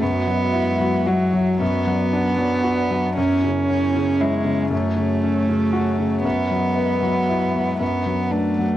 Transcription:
Already playing: analog synth pad F#4
0.01 grand piano F#2, analog synth pad G#3 E5, cello B3
0.28 grand piano F#3
0.53 grand piano E4
0.80 grand piano F#3
1.06 cello F#3, grand piano F#4
1.34 grand piano F#3
1.61 grand piano F#2, cello B3, analog synth pad B3 D5
1.87 grand piano F#3
2.13 grand piano D4
2.38 grand piano F#3
2.64 grand piano F#4
2.91 grand piano F#3
3.17 grand piano F#2, cello C#4, analog synth pad E4 C#5
3.44 grand piano C#3
3.70 grand piano C#4
3.96 grand piano C#3
4.20 cello G#3, grand piano E4
4.45 grand piano C#3
4.70 grand piano F#2, cello A3, analog synth pad A3 F#4
4.96 grand piano C#3
5.23 grand piano C#4
5.49 grand piano C#3
5.73 grand piano F#4
5.99 grand piano C#3
6.24 grand piano F#2, analog synth pad G#3 E5, cello B3
6.51 grand piano F#3
6.77 grand piano B3
7.03 grand piano F#3
7.29 grand piano E4
7.56 grand piano F#3
7.80 grand piano F#2, cello B3, analog synth pad B3 D4 B4
8.06 grand piano F#3
8.31 cello A3, grand piano D4
8.59 grand piano F#3

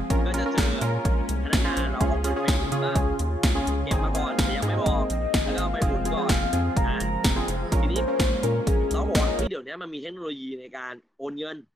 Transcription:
Already playing: analog synth pad G#3
0.10 analog synth bass A#1, analog synth pad A#3 C#4, synth keys C#4 F4 A#4, kick, closed hi-hat
0.34 synth keys C#4 F4 A#4, closed hi-hat
0.46 synth keys C#4 F4 A#4
0.58 analog synth bass A#1, kick, snare, closed hi-hat
0.81 analog synth bass A#2, synth keys C#4 F4 A#4, closed hi-hat
1.05 analog synth bass A#1, kick, closed hi-hat
1.29 analog synth bass C2, closed hi-hat
1.53 analog synth bass A#1, kick, snare, closed hi-hat
1.65 synth keys C#4 F4 C5
1.77 analog synth bass A#1, closed hi-hat
2.00 analog synth bass C#2, analog synth pad C#3 F4 G#4, synth keys C#4 F4 G#4, kick, closed hi-hat
2.24 synth keys C#4 F4 G#4, closed hi-hat
2.36 synth keys C#4 F4 G#4
2.48 analog synth bass C#2, kick, snare, closed hi-hat
2.72 analog synth bass C#3, synth keys C#4 F4 G#4, closed hi-hat
2.96 analog synth bass C#2, kick, closed hi-hat
3.19 analog synth bass D#2, closed hi-hat
3.43 analog synth bass C#2, kick, snare, closed hi-hat
3.55 synth keys C#4 F4 G#4
3.67 analog synth bass C#2, closed hi-hat
3.91 analog synth bass G#1, analog synth pad G#3 A#3 C4, synth keys C4 D#4 G#4, kick, closed hi-hat
4.15 synth keys C4 D#4 G#4, soft synth lead F5, closed hi-hat
4.27 synth keys C4 D#4 G#4
4.39 analog synth bass G#1, kick, snare, closed hi-hat
4.62 analog synth bass G#2, synth keys C4 D#4 G#4, soft synth lead D#5, closed hi-hat
4.86 analog synth bass G#1, kick, closed hi-hat
5.10 analog synth bass A#1, soft synth lead D#5, closed hi-hat
5.34 analog synth bass G#1, kick, snare, closed hi-hat
5.46 synth keys C4 D#4 G#4
5.58 analog synth bass G#1, soft synth lead F5, closed hi-hat
5.82 analog synth bass F1, analog synth pad F3, synth keys C4 F4 G#4, kick, closed hi-hat
6.05 synth keys C4 F4 G#4, closed hi-hat
6.17 synth keys C4 F4 G#4
6.29 analog synth bass F1, soft synth lead F5, kick, snare, closed hi-hat
6.53 analog synth bass F2, synth keys C4 F4 G#4, closed hi-hat
6.77 analog synth bass F1, soft synth lead A#5, kick, closed hi-hat
7.00 analog synth bass F#1, closed hi-hat
7.24 analog synth bass F1, kick, snare, closed hi-hat
7.36 synth keys C4 F4 G#4
7.48 analog synth bass F1, closed hi-hat
7.72 analog synth bass A#1, analog synth pad A#3 C#4, synth keys C#4 F4 A#4, kick, closed hi-hat
7.96 synth keys C#4 F4 A#4, soft synth lead C5, closed hi-hat
8.08 synth keys C#4 F4 A#4
8.20 analog synth bass A#1, kick, snare, closed hi-hat
8.43 analog synth bass A#2, synth keys C#4 F4 A#4, soft synth lead A#4, closed hi-hat
8.67 analog synth bass A#1, soft synth lead G#4, kick, closed hi-hat
8.91 analog synth bass C2, closed hi-hat
9.15 analog synth bass A#1, soft synth lead D#5, kick, snare, closed hi-hat
9.27 synth keys C#4 F4 A#4
9.39 analog synth bass A#1, soft synth lead C#5, closed hi-hat

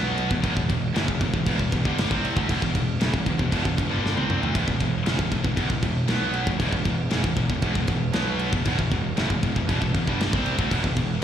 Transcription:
Already playing: picked electric bass B1, distorted electric guitar B2 F#3 B3
0.18 crash
0.29 picked electric bass E1, distorted electric guitar E2 B2, kick
0.42 picked electric bass E1, distorted electric guitar E2 B2, kick, crash
0.56 picked electric bass E1, distorted electric guitar E2 B2, kick
0.69 picked electric bass E1, distorted electric guitar E2 B2, kick, crash
0.94 picked electric bass F#1, distorted electric guitar F#2 C#3, snare, crash
1.07 picked electric bass E1, distorted electric guitar E2 B2, kick
1.21 picked electric bass E1, distorted electric guitar E2 B2, kick, crash
1.34 picked electric bass E1, distorted electric guitar E2 B2, kick
1.46 picked electric bass E1, distorted electric guitar E2 B2, kick, crash
1.59 picked electric bass E1, distorted electric guitar E2 B2, kick
1.72 picked electric bass E1, distorted electric guitar E2 B2, kick, crash
1.85 picked electric bass G1, distorted electric guitar G2 D3 G3, kick
1.98 snare, crash
2.10 picked electric bass C2, distorted electric guitar C3 G3 C4, kick
2.24 crash
2.36 picked electric bass D2, distorted electric guitar D3 A3, kick
2.49 picked electric bass E1, distorted electric guitar E2 B2, kick, crash
2.62 picked electric bass E1, distorted electric guitar E2 B2, kick
2.74 picked electric bass E1, distorted electric guitar E2 B2, kick, crash
3.00 picked electric bass F#1, distorted electric guitar F#2 C#3, snare, crash
3.12 picked electric bass E1, distorted electric guitar E2 B2, kick
3.26 picked electric bass E1, distorted electric guitar E2 B2, kick, crash
3.38 picked electric bass E1, distorted electric guitar E2 B2, kick
3.51 picked electric bass E1, distorted electric guitar E2 B2, kick, crash
3.63 picked electric bass E1, distorted electric guitar E2 B2, kick
3.77 picked electric bass E1, distorted electric guitar E2 B2, kick, crash
3.89 picked electric bass G1, distorted electric guitar G2 D3 G3
4.06 snare
4.15 picked electric bass C2, distorted electric guitar C3 G3 C4, high tom
4.30 mid tom
4.41 picked electric bass D2, distorted electric guitar D3 A3, floor tom
4.54 picked electric bass E1, distorted electric guitar E2 B2, kick, crash
4.67 picked electric bass E1, distorted electric guitar E2 B2, kick
4.80 picked electric bass E1, distorted electric guitar E2 B2, kick, crash
5.06 picked electric bass F#1, distorted electric guitar F#2 C#3, snare, crash
5.18 picked electric bass E1, distorted electric guitar E2 B2, kick
5.31 picked electric bass E1, distorted electric guitar E2 B2, kick, crash
5.44 picked electric bass E1, distorted electric guitar E2 B2, kick
5.56 picked electric bass E1, distorted electric guitar E2 B2, kick, crash
5.69 picked electric bass E1, distorted electric guitar E2 B2, kick
5.82 picked electric bass E1, distorted electric guitar E2 B2, kick, crash
6.08 picked electric bass B1, distorted electric guitar B2 F#3 B3, snare, crash
6.33 crash
6.47 picked electric bass E1, distorted electric guitar E2 B2, kick
6.59 picked electric bass E1, distorted electric guitar E2 B2, kick, crash
6.72 picked electric bass E1, distorted electric guitar E2 B2, kick
6.85 picked electric bass E1, distorted electric guitar E2 B2, kick, crash
7.10 picked electric bass F#1, distorted electric guitar F#2 C#3, snare, crash
7.23 picked electric bass E1, distorted electric guitar E2 B2, kick
7.36 picked electric bass E1, distorted electric guitar E2 B2, kick, crash
7.50 picked electric bass E1, distorted electric guitar E2 B2, kick
7.62 picked electric bass E1, distorted electric guitar E2 B2, kick, crash
7.75 picked electric bass E1, distorted electric guitar E2 B2, kick
7.87 picked electric bass E1, distorted electric guitar E2 B2, kick, crash
8.13 picked electric bass B1, distorted electric guitar B2 F#3 B3, snare, crash
8.39 crash
8.53 picked electric bass E1, distorted electric guitar E2 B2, kick
8.65 picked electric bass E1, distorted electric guitar E2 B2, kick, crash
8.79 picked electric bass E1, distorted electric guitar E2 B2, kick
8.91 picked electric bass E1, distorted electric guitar E2 B2, kick, crash
9.17 picked electric bass F#1, distorted electric guitar F#2 C#3, snare, crash
9.30 picked electric bass E1, distorted electric guitar E2 B2, kick
9.43 picked electric bass E1, distorted electric guitar E2 B2, kick, crash
9.55 picked electric bass E1, distorted electric guitar E2 B2, kick
9.69 picked electric bass E1, distorted electric guitar E2 B2, kick, crash
9.82 picked electric bass E1, distorted electric guitar E2 B2, kick
9.95 picked electric bass E1, distorted electric guitar E2 B2, kick, crash
10.07 picked electric bass G1, distorted electric guitar G2 D3 G3, kick
10.21 snare, crash
10.33 picked electric bass C2, distorted electric guitar C3 G3 C4, kick
10.46 crash
10.58 picked electric bass D2, distorted electric guitar D3 A3, kick
10.71 picked electric bass E1, distorted electric guitar E2 B2, kick, crash
10.83 picked electric bass E1, distorted electric guitar E2 B2, kick
10.96 picked electric bass E1, distorted electric guitar E2 B2, kick, crash

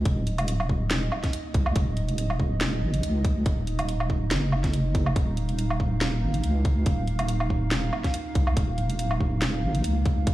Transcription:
Already playing: analog synth pad A#3 D#4 D#5
0.05 wobble bass D#1, kick, closed hi-hat
0.27 closed hi-hat
0.38 closed hi-hat, low woodblock
0.48 closed hi-hat
0.60 low woodblock
0.69 kick
0.91 snare, closed hi-hat
1.12 low woodblock
1.24 kick, snare, closed hi-hat
1.33 closed hi-hat
1.54 wobble bass C2, kick, closed hi-hat
1.66 low woodblock
1.76 wobble bass D#1, kick, closed hi-hat
1.97 closed hi-hat
2.09 closed hi-hat
2.18 closed hi-hat
2.30 low woodblock
2.40 kick
2.61 snare, closed hi-hat
2.82 wobble bass G#1
2.94 closed hi-hat
3.03 wobble bass C#2, closed hi-hat
3.25 kick, closed hi-hat
3.46 wobble bass D#1, kick, closed hi-hat
3.67 closed hi-hat
3.79 closed hi-hat, low woodblock
3.89 closed hi-hat
4.00 low woodblock
4.10 kick
4.31 wobble bass F#1, snare, closed hi-hat
4.52 low woodblock
4.64 kick, snare, closed hi-hat
4.74 closed hi-hat
4.95 kick, closed hi-hat
5.06 low woodblock
5.16 wobble bass D#1, analog synth pad F5, kick, closed hi-hat
5.37 closed hi-hat
5.49 closed hi-hat
5.59 closed hi-hat
5.70 low woodblock
5.80 kick
6.01 snare, closed hi-hat
6.22 wobble bass G#1
6.34 closed hi-hat
6.43 wobble bass C#2, closed hi-hat
6.65 kick, closed hi-hat
6.86 wobble bass D#1, kick, closed hi-hat
7.08 closed hi-hat
7.19 closed hi-hat, low woodblock
7.29 closed hi-hat
7.40 low woodblock
7.50 kick
7.71 snare, closed hi-hat
7.93 low woodblock
8.04 kick, snare, closed hi-hat
8.14 closed hi-hat
8.35 wobble bass C2, kick, closed hi-hat
8.47 low woodblock
8.57 wobble bass D#1, kick, closed hi-hat
8.78 closed hi-hat
8.90 closed hi-hat
8.99 closed hi-hat
9.11 low woodblock
9.21 kick
9.42 snare, closed hi-hat
9.63 wobble bass G#1
9.75 closed hi-hat
9.84 wobble bass C#2, closed hi-hat
10.05 kick, closed hi-hat
10.27 wobble bass D#1, kick, closed hi-hat

